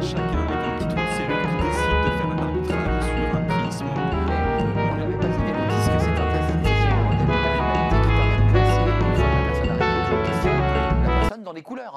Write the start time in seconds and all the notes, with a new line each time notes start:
Already playing: B1
0.01 F#3 F#4, high bongo, high conga
0.16 D#3 F#4, high bongo, high conga, claves
0.32 D#2 C#3 D#4 E4 D#5, high bongo, high conga
0.48 D#3 F#4, high bongo, high conga
0.64 A#3 A#4, high conga, claves
0.80 A#1 D#4 D#5, high bongo, low bongo, high conga
0.96 F3 G#3 G#4, high bongo, high conga
1.11 high bongo, high conga, claves
1.28 D3 G#3 D4 B4, high bongo, high conga
1.44 F3 G#4, high bongo, high conga
1.59 D2 F3 F#3 F4 A#4, high bongo, claves
1.75 G#3 B4, high bongo, high conga
1.91 D2 G#3 G#4, high conga
2.06 D#2, high bongo, low bongo, high conga, claves
2.22 D#3 D#4, high bongo, high conga
2.38 D#3 D#4, high bongo, high conga
2.54 F#3 F#4, high bongo, high conga
2.70 D#3 G#4, high bongo, high conga, claves
2.86 A#1 D#3 D#4 F#4 D#5, high bongo, high conga
3.01 D#3 G#4, high bongo, high conga
3.17 A#3 A#4, high conga, claves
3.33 A#1 D#4 D#5, high bongo, low bongo, high conga
3.48 F#3 G#3 G#4 A#4, high bongo, high conga
3.64 high bongo, high conga, claves
3.80 C#3 C#4, high bongo, high conga
3.96 C#3 F#4, high bongo, high conga
4.12 D#2 C#3 G3 E4 G4, high bongo, claves
4.28 D#3 G4, high bongo, high conga
4.43 A#1 A#3 A#4, high conga
4.58 G#1, high bongo, low bongo, high conga, claves
4.75 D#3 G3 D#4 A#4, high bongo, high conga
4.91 D#3 D#4, high bongo, high conga
5.07 F#3 F#4, high bongo, high conga
5.18 A#2 D4
5.22 B2 D#4, high bongo, high conga, claves
5.38 G#2 A#2 C#4 D#4 D#5, high bongo, high conga
5.53 B2 D#4, high bongo, high conga
5.69 D#3 G#3 F#4 G#4, high conga, claves
5.85 D#2 D#4 D#5, high bongo, low bongo, high conga
6.00 E3 A3 G#4 A4, high bongo, high conga
6.17 D#3 F#4, high bongo, high conga, claves
6.33 D#3 D#4, high bongo, high conga
6.49 high bongo, high conga
6.64 G#1 D#3 F#3 F#4 G#4, claves
6.80 high bongo, high conga
6.91 low bongo
6.96 G#3 G#4, high conga
7.02 low bongo
7.11 C#2, low bongo, high conga, claves
7.22 low bongo
7.27 E3 E4 G#4 B4, high conga
7.33 low bongo
7.43 E3 E4 E5, high bongo, high conga
7.59 G#3 D#4 F#4 G#4 G#5, high bongo, high conga
7.75 high bongo, high conga, claves
7.90 G#1 E3 E4 F#4 A4 E5, high bongo, high conga
8.06 E4 G#4, high bongo, high conga
8.22 G#3 G#4 G#5, high conga, claves
8.38 G#1, high bongo, low bongo, high conga
8.53 F#3 D4 F#4 F#5, high bongo, high conga
8.69 B3 B4 B5, high bongo, high conga, claves
8.85 F#3 D4 E4 F#4 F#5, high bongo, high conga
9.01 G#3 D4, high bongo, high conga
9.16 C#2 F#3 A3 C#4 G#4 G#5, high bongo, low conga, claves
9.32 high bongo, high conga, low conga
9.48 B3 B4 B5, high conga
9.64 F#2, high bongo, low bongo, high conga, claves
9.80 A3 F#4 A4 A5, high bongo, high conga
9.96 F#3 F#4 F#5, high bongo, high conga
10.11 A3 C#4 E4 A4 A5, high bongo, high conga
10.27 high bongo, high conga, claves
10.43 C#2 F#3 E4 F#4 G#4 F#5, high bongo, high conga
10.58 C#4 F#4, high bongo, high conga
10.75 A3 A4 A5, high conga, claves
10.90 B1, high bongo, low bongo, high conga
11.06 F#3 B3 E4 F#4 F#5, high bongo, high conga
11.22 A3 A4 A5, high bongo, high conga, claves